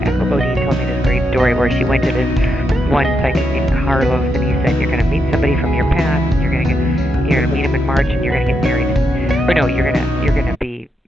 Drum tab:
TB |x---x-x-x-x-x-x-|x---x-x-x-x-x-x-|x---x-x-x-x-x-x-|x---x-x-x-x-x-x-|
SD |----o-------o---|----o-------o---|----o-------o---|----o-------o---|
FT |o--o----o--o--o-|o--o--o-o--o----|o--o--o-o--o----|o--o--o-o--o----|
BD |------o-------o-|o-----o-------o-|------o---------|o-----o-------o-|